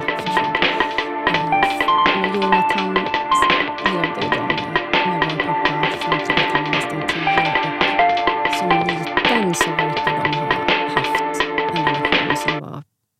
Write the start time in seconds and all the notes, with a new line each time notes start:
Already playing: A1 D3 A3 D4 F4 A4
0.08 cross-stick
0.19 F1, kick, closed hi-hat
0.26 D4, closed hi-hat
0.37 cross-stick
0.44 D1, closed hi-hat
0.55 cross-stick
0.62 snare, closed hi-hat
0.80 D4, kick, cross-stick
0.91 closed hi-hat
0.98 D5, cross-stick, closed hi-hat
1.27 cross-stick
1.34 D1 D4, kick, cross-stick, closed hi-hat
1.52 G5
1.63 G5, kick, cross-stick
1.70 closed hi-hat
1.81 cross-stick
1.88 D1 D4 C6, closed hi-hat
1.98 C6
2.06 D#1, cross-stick, snare, closed hi-hat
2.24 cross-stick
2.34 kick, closed hi-hat
2.42 D4, closed hi-hat
2.52 A5, cross-stick
2.70 cross-stick
2.78 closed hi-hat
2.96 cross-stick
3.06 F1, kick, closed hi-hat
3.14 D4, cross-stick, closed hi-hat
3.20 G4
3.31 D1 C6, closed hi-hat
3.42 C6, cross-stick
3.50 snare, closed hi-hat
3.60 cross-stick
3.67 D4, kick
3.78 closed hi-hat
3.86 cross-stick, closed hi-hat
4.04 cross-stick
4.21 D4, kick, closed hi-hat
4.32 cross-stick
4.50 F1, kick, cross-stick
4.58 closed hi-hat
4.75 D1, cross-stick, closed hi-hat
4.93 D4, cross-stick, snare, closed hi-hat
5.12 A1
5.22 kick, cross-stick, closed hi-hat
5.29 closed hi-hat
5.40 cross-stick
5.48 D4
5.65 cross-stick, closed hi-hat
5.83 cross-stick, snare
5.94 F1, kick, closed hi-hat
6.01 D4, closed hi-hat
6.12 cross-stick
6.19 D1, closed hi-hat
6.30 cross-stick
6.37 snare, closed hi-hat
6.55 kick, cross-stick
6.66 closed hi-hat
6.73 D5, snare, closed hi-hat
6.84 high tom
6.91 C2
7.02 mid tom
7.09 D1, kick, cross-stick, closed hi-hat, crash
7.27 G5
7.37 G5, kick, cross-stick
7.45 D4, closed hi-hat
7.55 cross-stick
7.63 D1, closed hi-hat
7.81 D#1, cross-stick, snare, closed hi-hat
7.99 A4 F5, cross-stick
8.09 kick, closed hi-hat
8.17 D4, closed hi-hat
8.27 cross-stick
8.45 A4, cross-stick
8.53 closed hi-hat
8.71 G5, cross-stick
8.81 F1, kick
8.89 cross-stick, closed hi-hat
9.07 D1, closed hi-hat
9.17 cross-stick
9.25 D4, snare, closed hi-hat
9.35 cross-stick
9.43 kick
9.53 closed hi-hat
9.61 cross-stick, closed hi-hat
9.79 A4, cross-stick
9.96 D4, kick, closed hi-hat
10.07 cross-stick
10.25 F1, kick, cross-stick
10.33 closed hi-hat
10.50 D1, cross-stick, closed hi-hat
10.68 cross-stick, snare, closed hi-hat
10.87 A1
10.97 kick, cross-stick, closed hi-hat
11.04 D4, closed hi-hat
11.15 cross-stick
11.40 cross-stick, closed hi-hat
11.58 A4, cross-stick
11.69 F1, kick
11.76 D4, closed hi-hat
11.87 cross-stick
11.94 D1, closed hi-hat
12.05 cross-stick
12.12 snare, closed hi-hat
12.30 D4, kick, cross-stick
12.41 closed hi-hat
12.48 D5, cross-stick, closed hi-hat